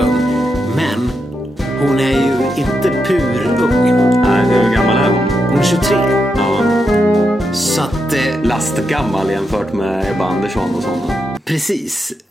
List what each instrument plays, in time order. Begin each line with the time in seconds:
Already playing: trombone section B3, euphonium D4, woodwind section B4, trumpet section B4
0.01 tuba D2, concert bass drum, snare
0.28 french horn section D4 G4
0.54 tuba G2, concert bass drum, snare
0.81 french horn section D4 G4
1.07 tuba D2, concert bass drum, snare
1.33 french horn section D4 G4
1.59 tuba C2, trombone section G3, euphonium D#4, trumpet section G4, woodwind section G4, concert bass drum, snare, crash
1.86 french horn section C4 D#4 G4, euphonium G4, snare
2.12 tuba G1, trombone section A#3, euphonium F4, trumpet section A#4, woodwind section A#4, concert bass drum, snare
2.38 trombone section C4, french horn section C4 D#4 G4, trumpet section C5, woodwind section C5
2.62 tuba C2, trombone section G3, euphonium D#4, woodwind section G4, trumpet section G4, concert bass drum, snare
2.91 french horn section C4 D#4 G4, euphonium D4, snare
3.18 tuba G1, euphonium C4, concert bass drum, snare
3.43 trombone section A#3, french horn section C4 D#4 G4, euphonium D#4, trumpet section A#4, woodwind section A#4, snare
3.57 snare
3.70 tuba B1, trombone section B3, euphonium D4, woodwind section B4, trumpet section B4, concert bass drum, snare
3.97 french horn section D4 F4 G4, euphonium F4, snare
4.23 tuba B1, euphonium G4, concert bass drum, snare
4.49 trombone section B3, french horn section D4 F4 G4, woodwind section B4, trumpet section B4
4.75 tuba B1, trombone section G3, euphonium B3, woodwind section G4, trumpet section G4, concert bass drum, snare
5.02 french horn section D4 F4 G4, euphonium D4, snare
5.29 tuba B1, concert bass drum, snare
5.55 trombone section F3, french horn section D4 F4 G4, woodwind section F4, trumpet section F4, snare
5.68 snare
5.81 tuba C2, trombone section G3, euphonium D#4, woodwind section G4, trumpet section G4, concert bass drum, snare, crash
6.07 french horn section C4 D#4 G4, euphonium G4, snare
6.34 tuba G1, trombone section C4, trumpet section C5, woodwind section C5, concert bass drum, snare
6.58 trombone section A#3, french horn section C4 D#4 G4, woodwind section A#4, trumpet section A#4
6.85 tuba F2, trombone section G#3, euphonium F4, woodwind section G#4, trumpet section G#4, concert bass drum, snare
7.13 euphonium C4, french horn section D4 F4, snare
7.37 tuba F2, trombone section F3, euphonium D4, trumpet section F4, woodwind section F4, concert bass drum, snare
7.64 trombone section D3, french horn section D4 G4 B4, trumpet section D4, woodwind section D4, snare
7.79 snare
7.90 tuba D#2, trombone section D#3, trumpet section D#4, euphonium D#4, woodwind section D#4, concert bass drum, snare
8.19 french horn section D#4 G4 C5, snare
8.45 tuba D#2, euphonium C4, concert bass drum, snare
8.71 french horn section D#4 G4 C5
8.97 tuba D#2, euphonium D#4, concert bass drum, snare
9.24 french horn section D#4 G4 C5, euphonium F4
9.50 tuba D#2, euphonium C4, concert bass drum, snare
9.77 french horn section D#4 G4 C5
10.03 tuba C2, trombone section G3, woodwind section G4, piccolo G5, concert bass drum, snare, crash
10.29 french horn section C4 D#4 G4, trumpet section D#5, snare
10.55 tuba G1, trombone section A#3, euphonium F4, woodwind section A#4, piccolo A#5, concert bass drum, snare
10.82 trombone section C4, french horn section C4 D#4 G4, woodwind section C5, trumpet section D#5, piccolo C6
11.08 tuba C2, trombone section G3, woodwind section G4, piccolo G5, concert bass drum, snare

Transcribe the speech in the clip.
ung. Men hon är ju inte pur ung. Nej, hur gammal är hon? Hon är 23. Ja. Så att, eh, Lastgammal jämfört med Ebba Andersson och sådana. precis.